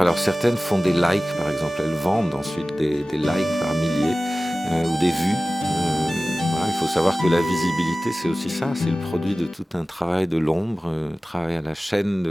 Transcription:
X:1
M:4/4
L:1/16
Q:"Swing" 1/4=76
K:G
V:1 name="Harmonica"
d2 d12 z2 | d4 f4 g4 g2 a2 | g4 b6 z6 |]
V:2 name="Steel-string acoustic guitar"
[D,G,DGA]3 [DGA] [D,G,DGA]2 [G,DGA]2 [D,A,DFA]2 [A,DFA]2 [D,A,DFA]2 [A,DFA] [DFA] | [G,,D,G,B,DB] [G,B,DB]2 [G,B,DB] [G,,D,G,B,DB]2 [G,B,DB] [G,B,DB]2 [G,B,DB] [G,B,DB] [G,B,DB] [G,,D,G,B,DB]2 [G,B,DB] [G,B,DB] | [G,,E,G,B,EG] [G,B,EG]2 [G,B,EG] [G,,E,G,B,EG]2 [G,B,EG] [G,B,EG]2 [G,B,EG] [G,B,EG] [G,B,EG] [G,,E,G,B,EG]2 [G,B,EG]2 |]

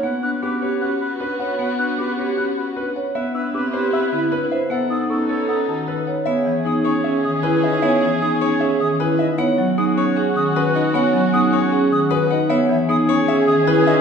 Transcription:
X:1
M:4/4
L:1/8
Q:1/4=154
K:B
V:1 name="Flute"
z f' =d' z f' b z2 | z f' =d' z f' b z2 | z e' =d' z e' b z2 | z d' c' z d' =a z2 |
[K:E] z e d' c' z d' g d | z e d' c' z d' g d | z f d' c' z d' g d | z f d' c' z d' g d |
z e d' c' z d' g d |]
V:2 name="Grand piano"
f z =G c f z B f | f z =G c f z B f | e z =G =c e z B e | f z =A c f z B f |
[K:E] e z G c e z B e | e z G c e z B e | f z G c f z B f | f z G c f z B f |
e z G c e z B e |]
V:3 name="Oboe"
B B B B B B B B | B B B B B B B z | B B B B B B B z | =A A A A A A A z |
[K:E] G8- | G6- G z | F8- | F6- F z |
G8 |]
V:4 name="Vibraphone"
z =D C =G z F D c | z =D C =G z F D c | z =D =C =G z E D =c | z D C =A z F D c |
[K:E] c z D C G z E D | c z D C G z E D | c z D C G z F D | c z D C G z F D |
c z D C G z E D |]
V:5 name="String section"
[B,F]8- | [B,F]6- [B,F] z | [B,E]6- [B,E] z | [B,D]6- [B,D] z |
[K:E] [CG]8- | [CG]6- [CG] z | [CF]8- | [CF]6- [CF] z |
[CG]8 |]
V:6 name="Marimba"
B, z B, z C z3 | B, z B, z C z3 | B, z B, z =C =D, z2 | B, z B, z C D, z2 |
[K:E] B, E, B, z C D, z2 | B, E, B, z C D, z2 | B, F, B, z C D, z2 | B, F, B, z C D, z2 |
B, E, B, z C D, z2 |]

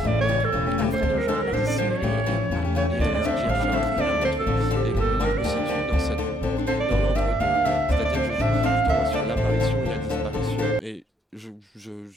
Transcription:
X:1
M:4/4
L:1/8
Q:"Swing" 1/4=244
K:Dm
V:1 name="Clarinet"
d ^c2 A3 z =c- | c B A B c d c ^c- | ^c6 c c | d d e2 f f e2 |
d2 c A3 G2 | A2 B d4- d- | d3 z3 c d- | d2 e2 f2 e2 |
d d c d e2 f2 | e2 d c4- c- | c3 z3 c2 |]
V:2 name="Steel-string acoustic guitar"
[^C,E,A,^CG] z [C,E,A,CG] z [C,E,A,CG] [A,CG] [C,E,A,CG] z | [D,F,CDA] z [D,F,CDA] z [D,F,CDA] [CDA] [D,F,CDA] z | [^C,E,A,^CG] z [C,E,A,CG] z [C,E,A,CG] [A,CG] [C,E,A,CG] z | [D,F,CDA] z [D,F,CDA] z [D,F,CDA] [CDA] [D,F,CDA] z |
[D,F,CDA] z [D,F,CDA] z [D,F,CDA] [CDA] [D,F,CDA] z | [D,F,B,DG] z [D,F,B,DG] z [D,F,B,DG] [B,DG] [D,F,B,DG] z | [D,F,CDA] z [D,F,CDA] z [D,F,CDA] [CDA] [D,F,CDA] z | [D,F,B,DG] z [D,F,B,DG] z [D,F,B,DG] [B,DG] [D,F,B,DG] z |
[D,F,CDA] z [D,F,CDA] z [D,F,CDA] [CDA] [D,F,CDA] z | [D,F,CDA] z [D,F,CDA] z [D,F,CDA] [CDA] [D,F,CDA] z | [D,F,CDA] z [D,F,CDA] z [D,F,CDA] [CDA] [D,F,CDA] z |]
V:3 name="Upright bass" clef=bass
A,,,4 E,,,4 | D,,4 A,,,4 | A,,,4 E,,4 | D,,4 A,,,4 |
D,,4 A,,,4 | G,,,4 D,,4 | D,,4 A,,,4 | G,,,4 D,,4 |
D,,4 A,,,4 | D,,4 A,,,4 | D,,4 A,,,4 |]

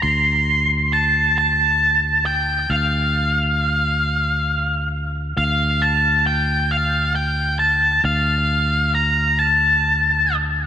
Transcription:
X:1
M:6/8
L:1/8
Q:3/8=45
K:Bblyd
V:1 name="Lead electric guitar"
c'2 a a2 g | f4- f z | f a g f g a | f2 b a2 z |]
V:2 name="Fingered electric bass" clef=bass
D,,6 | D,,6 | D,,6 | D,,6 |]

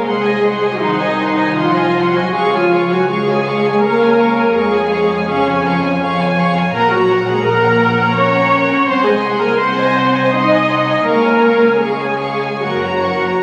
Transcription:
X:1
M:3/4
L:1/16
Q:1/4=81
K:Db
V:1 name="Violin section"
c' a c' a c' a c' a c' a c' a | d' a d' a d' a d' a d' a d' a | d' a d' a d' a d' a d' a d' a | b g b g b g b g b g b g |
c' a c' a c' a c' a c' a c' a | d' a d' a d' a d' a d' b d' b |]
V:2 name="Violin section"
[cg] [ea] [cg] [ea] [cg] [ea] [cg] [ea] [cg] [ea] [cg] [ea] | [Af] [da] [Af] [da] [Af] [da] [Af] [da] [Af] [da] [Af] [da] | [Af] [da] [Af] [da] [Af] [da] [Af] [da] [Af] [da] [Af] [da] | [Bg] [db] [Bg] [db] [Bg] [db] [Bg] [db] [Bg] [db] [Bg] [db] |
[cg] [ea] [cg] [ea] [cg] [ea] [cg] [ea] [cg] [ea] [cg] [ea] | [Af] [da] [Af] [da] [Af] [da] [Af] [da] [Bg] [db] [Bg] [db] |]
V:3 name="Viola section"
A4 E4 F3 G | A F2 G A4 B4 | A4 D4 z4 | B G2 A B4 d4 |
c A2 B c4 e4 | B4 A4 G4 |]
V:4 name="Cello section" clef=bass
A,4 E,4 F,3 G, | A, F,2 G, A,4 B,4 | A,4 D,4 z4 | B, G,2 A, B,4 D4 |
C A,2 B, C4 E4 | B,4 A,4 G,4 |]
V:5 name="Double bass section" clef=bass
C,,12 | D,,12 | F,,12 | B,,,12 |
C,,12 | D,,8 G,,,4 |]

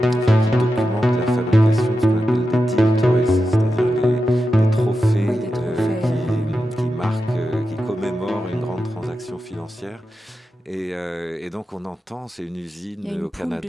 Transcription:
X:1
M:4/4
L:1/8
Q:1/4=120
K:Bm
V:1 name="Synth arpeggio sound" clef=bass
B,, A,, B,, A,, B,, B,, A,, B,, | A,, B,, B,, A,, B,, F,, A,, B,, | B,, B,, A,, B,, A,, B,, B,, A,, | B,, A,, B,, B,, A,, B,, A,, B,, |
B,, A,, B,, A,, B,, B,, A,, B,, | A,, B,, B,, A,, B,, D, A,, B,, |]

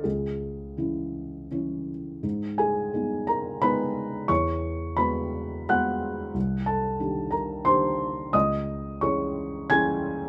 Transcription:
X:1
M:3/4
L:1/8
Q:1/4=88
K:G#m
V:1 name="Felt piano"
G4- G z | z [Gg]2 [Aa] [Bb]2 | [cc']2 [Bb]2 [ff']2 | z [=A=a]2 [^A^a] [=c=c']2 |
[dd']2 [cc']2 [gg']2 |]
V:2 name="Felt piano"
C,,2 [E,CE]2 [E,CE]2 | G,,2 [G,B,D]2 [G,B,D]2 | E,,2 [G,B,F]2 [G,B,F]2 | =C,,2 [_E,=D=G]2 [E,DG]2 |
C,,2 [E,CG]2 [E,CG]2 |]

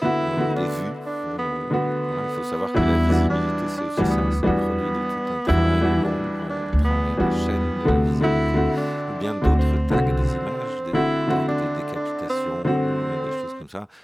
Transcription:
X:1
M:4/4
L:1/16
Q:"Swing 16ths" 1/4=88
K:Em
V:1 name="Tenor saxophone"
E3 D3 D2 B,2 B,6 | E3 D3 D2 B,2 B,6 | E3 D3 D2 B,2 B,6 | E3 D3 D2 C2 C6 |
E3 D3 D2 C2 C6 |]
V:2 name="Upright piano"
[D,A,B,F]2 [D,A,B,F]6- [D,A,B,F] z [D,A,B,F]4 z2 | [E,G,DF]2 [E,G,DF]4 z [E,G,DF]2 z [E,G,DF]4- [E,G,DF] z | [E,G,DF]2 [E,G,DF]6- [E,G,DF] z [E,G,DF]4 [C,D,A,F]2 | [D,A,CF]2 [D,A,CF]4 z [D,A,CF]2 z [D,A,CF]4- [D,A,CF] z |
[D,A,CF]2 [D,A,CF]6- [D,A,CF] z [D,A,CF]4 z2 |]
V:3 name="Upright bass" clef=bass
z16 | E,,3 z4 D,,3 E,,2 z4 | E,,3 z4 D,,3 E,,3 z D,,2- | D,,3 z4 D,,3 C,,2 z4 |
z16 |]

